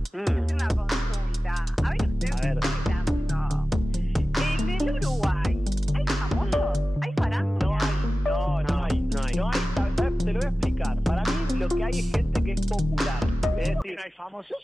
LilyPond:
<<
  \new Staff \with { instrumentName = "Synth pluck" } { \clef bass \time 4/4 \key d \phrygian \tempo 4 = 139 r1 | d8 a8 f8 d8 d8 a8 d'8 d8 | d8 a8 f8 d8 d8 a8 d'8 d8 | d8 bes8 g8 d8 d8 bes8 d''8 d8 |
d8 bes8 g8 d8 d8 bes8 d''8 d8 | f8 c'8 a8 f8 f8 c'8 f'8 f8 | f8 c'8 a8 f8 f8 c'8 f'8 f8 | ees8 bes8 g8 ees8 ees8 bes8 ees''8 ees8 | }
  \new Staff \with { instrumentName = "808-style bass" } { \clef bass \time 4/4 \key d \phrygian r8 ees,4 ees,,2~ ees,,8 | d,,8 d,,2 d,,8 d,,4~ | d,,8 d,,4 d,,2~ d,,8 | g,,8 g,,2 g,,8 g,,4 |
r8 g,4 g,,2~ g,,8 | d,,8 d,,2 d,,8 d,,4~ | d,,8 d,,4 d,,2~ d,,8 | ees,,8 ees,,2 ees,,8 ees,,4 | }
  \new DrumStaff \with { instrumentName = "Drums" } \drummode { \time 4/4 hh8 <hh bd>8 hh16 hh16 <hh bd>8 <hc hh sn>8 hh8 hh8 hh16 hh16 | <hh bd>8 <hh bd>8 hh32 hh32 hh32 hh32 hh8 <hc hh sn>8 bd8 <hh bd>8 hh8 | hh8 <hh bd>8 hh8 <hh bd>8 <hc hh sn>8 hh8 hh8 hho8 | <hh bd>8 <hh bd>8 hh32 hh32 hh32 hh32 hh8 <hc hh sn>8 bd8 <hh bd>8 hh8 |
r8 bd8 r8 bd8 <hc sn>4 r4 | <hh bd>8 <hh bd>8 hh32 hh32 hh32 hh32 hh8 <hc hh sn>8 bd8 <hh bd>8 hh8 | hh8 <hh bd>8 hh8 <hh bd>8 <hc hh sn>8 hh8 hh8 hho8 | <hh bd>8 <hh bd>8 hh32 hh32 hh32 hh32 hh8 <hc hh sn>8 bd8 <hh bd>8 hh8 | }
>>